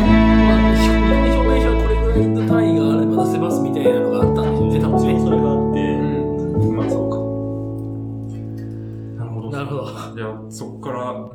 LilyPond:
<<
  \new Staff \with { instrumentName = "String section" } { \time 6/8 \key a \major \tempo 4. = 52 <cis' e' e''>2. | r2. | r2. | r2. |
r2. | }
  \new Staff \with { instrumentName = "Viola" } { \time 6/8 \key a \major e'2~ e'8 r8 | r2. | r2. | r2. |
r2. | }
  \new Staff \with { instrumentName = "Grand piano" } { \time 6/8 \key a \major r2. | r8 e'4 fis'4 b'8 | a'4 fis'8 a'4. | <a,, a, a cis' fis' a' cis''>2.~ |
<a,, a, a cis' fis' a' cis''>2. | }
  \new Staff \with { instrumentName = "Grand piano" } { \time 6/8 \key a \major a,8 a8 e'8 cis''8 a'8 e'8 | a,8 e8 a4 cis'8 a8 | d,8 a,8 a8 fis'8 d'8 a8 | r2. |
r2. | }
  \new Staff \with { instrumentName = "Cello" } { \time 6/8 \key a \major a4. r4. | r2. | r2. | r2. |
r2. | }
  \new Staff \with { instrumentName = "Sub bass" } { \clef bass \time 6/8 \key a \major a,,2. | r2. | r2. | r2. |
r2. | }
>>